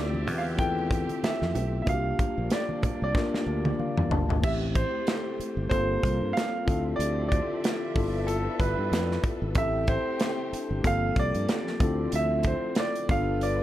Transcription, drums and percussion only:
0.14 muted conga soft
0.14 high conga medium
0.27 open hi-hat soft
0.27 low conga medium
0.58 kick medium
0.58 closed hi-hat medium
0.78 muted conga soft
0.91 kick medium
0.91 closed hi-hat medium
1.09 closed hi-hat soft
1.09 high conga medium
1.23 snare loud
1.23 closed hi-hat medium
1.23 muted conga soft
1.23 high conga medium
1.42 snare soft
1.42 muted conga soft
1.42 high conga medium
1.55 closed hi-hat medium
1.55 low conga medium
1.86 kick loud
1.86 closed hi-hat medium
1.86 muted conga soft
1.86 low conga medium
2.05 muted conga soft
2.19 kick medium
2.19 closed hi-hat medium
2.50 snare loud
2.50 closed hi-hat medium
2.50 muted conga soft
2.69 high conga medium
2.83 kick medium
2.83 closed hi-hat medium
2.83 low conga medium
3.15 kick loud
3.15 snare medium
3.15 muted conga soft
3.34 snare medium
3.34 muted conga soft
3.65 high tom medium
3.65 high conga medium
3.79 muted conga soft
3.79 high conga medium
3.97 mid tom medium
3.97 muted conga soft
3.97 high conga medium
4.11 floor tom loud
4.11 low conga medium
4.30 floor tom medium
4.44 kick loud
4.44 crash medium
4.75 kick medium
4.75 closed hi-hat medium
5.07 snare loud
5.07 closed hi-hat medium
5.41 closed hi-hat medium
5.71 kick medium
5.71 closed hi-hat medium
6.03 kick medium
6.03 closed hi-hat medium
6.37 snare loud
6.37 closed hi-hat medium
6.68 kick loud
6.68 closed hi-hat medium
7.00 closed hi-hat medium
7.32 kick medium
7.32 closed hi-hat medium
7.64 snare loud
7.64 closed hi-hat medium
7.96 kick loud
7.96 open hi-hat medium
8.28 closed hi-hat medium
8.60 kick medium
8.60 closed hi-hat medium
8.93 snare medium
8.93 closed hi-hat medium
9.11 snare soft
9.24 kick loud
9.24 closed hi-hat medium
9.55 kick loud
9.55 closed hi-hat medium
9.87 kick loud
9.87 closed hi-hat medium
10.20 snare loud
10.20 closed hi-hat medium
10.53 closed hi-hat medium
10.84 kick medium
10.84 closed hi-hat medium
11.16 kick medium
11.16 closed hi-hat medium
11.35 closed hi-hat soft
11.49 snare medium
11.49 closed hi-hat medium
11.67 snare soft
11.80 kick loud
11.80 closed hi-hat medium
12.12 closed hi-hat medium
12.43 kick medium
12.43 closed hi-hat medium
12.75 snare loud
12.75 closed hi-hat medium
12.96 closed hi-hat soft
13.09 kick loud
13.09 closed hi-hat medium
13.41 closed hi-hat medium

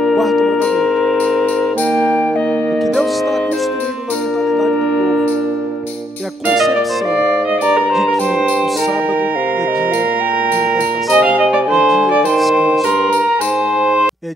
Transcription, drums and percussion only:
0.62 tambourine soft
1.20 tambourine soft
1.48 tambourine soft
1.78 tambourine medium
2.93 tambourine soft
3.51 tambourine soft
3.80 tambourine soft
4.10 tambourine medium
5.28 tambourine soft
5.87 tambourine soft
6.16 tambourine soft
6.45 tambourine medium
7.61 tambourine soft
8.19 tambourine soft
8.48 tambourine medium
8.77 tambourine medium
9.93 tambourine medium
10.52 tambourine medium
10.80 tambourine medium
11.10 tambourine medium
12.25 tambourine soft
12.84 tambourine soft
13.13 tambourine soft
13.41 tambourine medium

